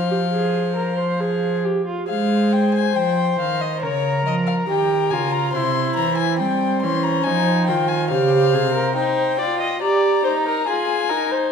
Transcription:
Already playing: cello F3, violin C5 F5
0.10 viola G4
0.32 viola G#4
0.76 viola A#4
0.98 viola C5
1.20 viola G#4
1.64 viola G4
1.87 viola F4
2.08 cello G#3, viola G#4, violin C5 F5
2.53 violin G5
2.75 violin G#5
2.95 cello F3, viola C5, violin G5
3.39 cello D#3, violin F5
3.61 violin D#5
3.82 cello C#3, violin A#4 C#5, viola A#4
4.25 cello F3, violin D#5
4.47 violin F5
4.68 cello D#3, viola G4, violin G5
5.11 cello C#3, viola F4, violin G#5
5.32 violin A#5
5.53 cello C3, viola E4, violin C5 C6
5.96 cello E3, violin A#5
6.18 violin G#5
6.39 cello G3, viola C4, violin G5
6.82 cello E3, viola C#4, violin C6
7.03 violin A#5
7.24 cello F3, viola D#4, violin G#5
7.67 cello D#3, viola F4, violin G5
7.88 violin G#5
8.10 cello C#3, viola G4, violin C5 F5
8.53 cello C3, viola G#4
8.74 viola A#4
8.96 viola D#4, violin C5 G5
9.38 viola F4, violin D5
9.60 violin D#5
9.82 viola G4, violin D5 A#5
10.24 viola D#4, violin C5
10.46 violin A#4
10.67 viola F4, violin G#4 G#5
11.10 viola D#4, violin A#4
11.31 violin C5

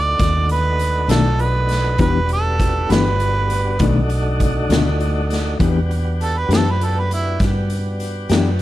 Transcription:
Already playing: fingered electric bass D2, tonewheel organ A3 D4 D#4 F#4, harmonica D5
0.19 fingered electric bass D#2, kick, snare, closed hi-hat
0.49 harmonica B4, closed hi-hat
0.79 closed hi-hat
1.08 fingered electric bass B1, clean electric guitar B2 D#3 A3 D4, harmonica A4, snare, closed hi-hat
1.39 harmonica B4, closed hi-hat
1.69 snare, closed hi-hat
1.98 fingered electric bass E1, clean electric guitar E3 B3 D4 G4, tonewheel organ G3 B3 D4 F#4, harmonica B4, kick, closed hi-hat
2.29 harmonica A4, closed hi-hat
2.60 kick, closed hi-hat
2.89 fingered electric bass G1, clean electric guitar E3 B3 D4 G4, harmonica B4, snare, closed hi-hat
3.20 closed hi-hat
3.50 closed hi-hat
3.79 fingered electric bass B1, clean electric guitar B2 D#3 A3 D4, tonewheel organ A3 D4 D#4 F#4, kick, closed hi-hat
4.10 closed hi-hat
4.40 kick, closed hi-hat
4.69 fingered electric bass D2, clean electric guitar B2 D#3 A3 D4, snare, closed hi-hat
5.00 closed hi-hat
5.30 snare, closed hi-hat
5.59 fingered electric bass E2, clean electric guitar E3 B3 D4 G4, tonewheel organ B3 D4 F#4 G4, kick, closed hi-hat
5.91 closed hi-hat
6.21 harmonica A4, closed hi-hat
6.38 harmonica B4
6.49 fingered electric bass F#2, clean electric guitar E3 B3 D4 G4, closed hi-hat
6.53 harmonica A4, snare
6.71 harmonica B4
6.81 harmonica A4, closed hi-hat
6.99 harmonica B4
7.11 harmonica E4, closed hi-hat
7.40 fingered electric bass G2, kick, snare, closed hi-hat
7.70 closed hi-hat
8.00 closed hi-hat
8.29 fingered electric bass F#2, clean electric guitar E3 B3 D4 G4, snare, closed hi-hat

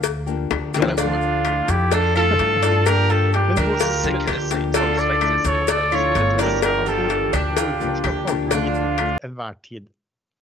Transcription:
Already playing: upright bass D2
0.03 muted nylon-string guitar stroke, cowbell, maracas
0.26 nylon-string guitar F3 A#3 D4 G4, maracas
0.50 upright bass D2, nylon-string guitar F3 A#3 D4 G4, cowbell, high bongo, claves, maracas
0.74 nylon-string guitar F3 A#3 D4 G4, cowbell, maracas
0.82 low bongo
0.97 nylon-string guitar D3 F3 A3 D4, cuban tres D4, flute D4, trumpet F4, cowbell, maracas
1.22 maracas
1.44 nylon-string guitar F3 A3 D4 E4, cowbell, claves, maracas
1.68 upright bass F2, flute E4, trumpet G4, cowbell, maracas
1.92 cuban tres D4, flute F4, trumpet A4, muted nylon-string guitar stroke, cowbell, maracas
2.15 nylon-string guitar F3 A3 D4 E4, cuban tres F4, flute F4, trumpet A4, claves, maracas
2.39 upright bass G2, nylon-string guitar F3 A3 D4 E4, cowbell, maracas
2.62 nylon-string guitar F3 A3 D4 E4, cuban tres D5, cowbell, maracas
2.86 nylon-string guitar D3 F3 A#3 D4 G4, flute G4, trumpet A#4, cowbell, claves, maracas
3.10 flute F4, cuban tres G4, trumpet A4, maracas
3.33 nylon-string guitar F3 A#3 D4 G4, flute D4, trumpet G4, cowbell, maracas
3.56 upright bass D2, cuban tres D4, flute G4, trumpet A#4, cowbell, claves, maracas
3.80 cuban tres F4, muted nylon-string guitar stroke, cowbell, maracas
4.03 upright bass C#2, nylon-string guitar F3 A#3 D4 G4, maracas
4.27 upright bass D2, nylon-string guitar F3 A#3 D4 G4, cuban tres G4, cowbell, claves, maracas
4.51 nylon-string guitar F3 A#3 D4 G4, cowbell, maracas
4.74 nylon-string guitar D3 F3 A3 D4 E4, cuban tres D4, flute F4, trumpet A4, cowbell, maracas
4.98 flute A4, trumpet D5, maracas
5.21 nylon-string guitar F3 A3 D4 E4, cowbell, claves, maracas
5.45 upright bass D2, flute A4, trumpet C#5, cowbell, maracas
5.68 cuban tres D4, flute A4, trumpet D5, muted nylon-string guitar stroke, cowbell, maracas
5.92 nylon-string guitar F3 A3 D4 E4, cuban tres F4, flute A4, trumpet C#5, claves, maracas
6.15 upright bass G1, nylon-string guitar F3 A3 D4 E4, cowbell, maracas
6.38 nylon-string guitar F3 A3 D4 E4, flute G4, trumpet A#4, cuban tres D5, cowbell, maracas
6.62 nylon-string guitar D3 F3 A#3 D4 G4, flute G4, trumpet A#4, cowbell, claves, maracas
6.86 flute F4, cuban tres G4, trumpet A4, maracas
7.09 nylon-string guitar F3 A#3 D4 G4, cowbell, maracas
7.33 upright bass D2, cuban tres D4, flute D4, trumpet G4, cowbell, claves, maracas
7.56 cuban tres F4, muted nylon-string guitar stroke, cowbell, maracas
7.80 upright bass C#2, nylon-string guitar F3 A#3 D4 G4, maracas
8.03 upright bass D2, nylon-string guitar F3 A#3 D4 G4, cuban tres G4, cowbell, claves, maracas
8.27 nylon-string guitar F3 A#3 D4 G4, cowbell, maracas
8.44 flute E4, trumpet G4
8.51 nylon-string guitar D3 F3 A3 D4, cuban tres D4, flute D4, trumpet F4, cowbell, maracas
8.74 maracas
8.98 nylon-string guitar F3 A3 D4, cowbell, claves, maracas

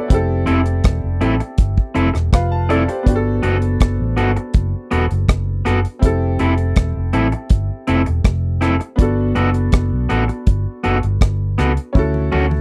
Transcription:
Already playing: grand piano B3 D4 F#4 A4 B4 C#5 D5 E5 F#5 A5
0.08 fingered electric bass F1, grand piano C4 E4 G4, kick, closed hi-hat
0.14 grand piano A4
0.46 fingered electric bass F1, clean electric guitar C4 E4 A4, closed hi-hat
0.66 closed hi-hat
0.84 fingered electric bass E1, kick, cross-stick, closed hi-hat
1.04 fingered electric bass F1
1.21 fingered electric bass A1, clean electric guitar C4 E4 A4, closed hi-hat
1.40 muted clean electric guitar stroke, closed hi-hat
1.58 fingered electric bass G1, kick, closed hi-hat
1.77 kick
1.95 fingered electric bass F1, clean electric guitar C4 E4 A4, closed hi-hat
2.15 fingered electric bass E1, muted clean electric guitar stroke, cross-stick, closed hi-hat
2.33 fingered electric bass F1, grand piano F4 B4 F5, kick, cross-stick, closed hi-hat
2.52 grand piano A5
2.69 clean electric guitar C4 E4 A4, grand piano A4 D5, closed hi-hat
2.88 grand piano G4 C5, muted clean electric guitar stroke, closed hi-hat
3.03 grand piano B3 D4, kick, closed hi-hat
3.07 fingered electric bass G1, grand piano F#4 G4
3.16 grand piano A4
3.43 fingered electric bass F#1, clean electric guitar B3 F#4 A4, closed hi-hat
3.62 closed hi-hat
3.80 fingered electric bass F#1, kick, cross-stick, closed hi-hat
4.00 fingered electric bass A1
4.17 fingered electric bass G1, clean electric guitar B3 F#4 A4, closed hi-hat
4.36 muted clean electric guitar stroke, closed hi-hat
4.54 fingered electric bass F#1, kick, closed hi-hat
4.91 fingered electric bass E1, clean electric guitar B3 F#4 A4, closed hi-hat
5.11 fingered electric bass F#1, closed hi-hat
5.29 fingered electric bass F#1, kick, cross-stick, closed hi-hat
5.65 fingered electric bass F#1, clean electric guitar B3 F#4 A4, cross-stick, closed hi-hat
5.85 closed hi-hat
5.99 fingered electric bass F1, grand piano C4 E4, kick, closed hi-hat
6.03 grand piano G4 A4
6.39 fingered electric bass F1, clean electric guitar C4 E4 A4, closed hi-hat
6.58 closed hi-hat
6.76 fingered electric bass E1, kick, cross-stick, closed hi-hat
6.97 fingered electric bass F1
7.13 fingered electric bass A1, clean electric guitar C4 E4 A4, closed hi-hat
7.32 muted clean electric guitar stroke, closed hi-hat
7.50 fingered electric bass G1, kick, closed hi-hat
7.87 fingered electric bass F1, clean electric guitar C4 E4 A4, closed hi-hat
8.06 fingered electric bass E1, muted clean electric guitar stroke, closed hi-hat
8.24 fingered electric bass F1, kick, cross-stick, closed hi-hat
8.61 clean electric guitar C4 E4 A4, cross-stick, closed hi-hat
8.81 muted clean electric guitar stroke, closed hi-hat
8.96 fingered electric bass G1, grand piano B3 D4, kick, closed hi-hat
9.00 grand piano F#4 A4
9.35 fingered electric bass F#1, clean electric guitar B3 F#4 A4, closed hi-hat
9.54 closed hi-hat
9.72 fingered electric bass F#1, kick, cross-stick, closed hi-hat
9.93 fingered electric bass B1
10.09 fingered electric bass A1, clean electric guitar B3 F#4 A4, closed hi-hat
10.28 muted clean electric guitar stroke, closed hi-hat
10.47 fingered electric bass G1, kick, closed hi-hat
10.84 fingered electric bass F#1, clean electric guitar B3 F#4 A4, closed hi-hat
11.03 fingered electric bass G1, closed hi-hat
11.21 fingered electric bass G1, kick, cross-stick, closed hi-hat
11.58 fingered electric bass C#2, clean electric guitar B3 F#4 A4, cross-stick, closed hi-hat
11.77 closed hi-hat
11.93 fingered electric bass D2, grand piano C#4 E4 F#4, kick, high tom
11.99 grand piano A4
12.14 high tom
12.32 fingered electric bass D2, clean electric guitar C#4 F#4 A4, high tom
12.51 high tom

